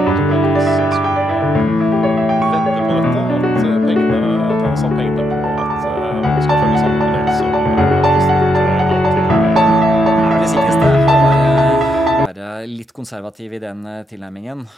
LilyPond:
\new Staff \with { instrumentName = "Grand piano" } { \time 3/4 \key d \major \tempo 4 = 119 << { r4. r16 d'''8 r8. | r4. r16 cis'''8 r8. | r8. fis'16 r8. fis'16 r8. a'16 | r4. r16 d'''8 r8. |
fis''16 fis'16 <d'' a''>16 a,16 fis''16 fis'16 <d'' a''>16 a,16 fis''16 fis'16 <d'' a''>16 a,16 | fis''16 fis'16 <d'' a''>16 fis16 fis''16 fis'16 <d'' a''>16 fis16 fis''16 fis'16 <d'' a''>16 fis16 | e''16 e'16 <cis'' a''>16 e16 e''16 e'16 <cis'' a''>16 e16 e''16 e'16 <cis'' a''>16 e16 | e''16 e'16 <e'' a''>16 cis16 e''16 e'16 <e'' a''>16 cis16 e''16 e'16 <e'' a''>16 cis16 | } \\ { g,16 d16 e'16 g'16 d''16 e''16 g''8 g''16 d''16 e'16 d16 | a,16 e16 e'16 g'16 cis''16 e''16 g''8 g''16 cis''16 e'16 e16 | b,16 fis16 d'8 a,16 a16 d'8 a,16 e16 e'8 | d,16 a,16 fis'16 a'16 d''16 fis''16 a''8 a''16 d''16 fis'16 a,16 |
d,2. | <fis,, fis,>2. | <a,, a,>2. | cis,2. | } >> }